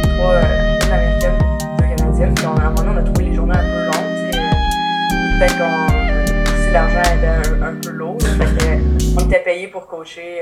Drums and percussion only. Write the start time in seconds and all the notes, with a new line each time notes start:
0.03 kick, closed hi-hat
0.42 kick
0.82 clap, closed hi-hat
1.21 closed hi-hat
1.40 kick
1.60 closed hi-hat
1.79 kick
1.98 closed hi-hat
2.38 clap, closed hi-hat
2.57 kick
2.77 closed hi-hat
3.15 kick, closed hi-hat
3.54 kick
3.94 clap, closed hi-hat
4.32 closed hi-hat
4.52 kick
4.71 closed hi-hat
5.10 closed hi-hat
5.49 clap, closed hi-hat
5.88 kick, closed hi-hat
6.27 closed hi-hat
6.47 clap
7.05 clap, closed hi-hat
7.44 closed hi-hat
7.83 closed hi-hat
8.21 closed hi-hat
8.42 cross-stick
8.61 clap, closed hi-hat
9.00 closed hi-hat, open hi-hat
9.19 closed hi-hat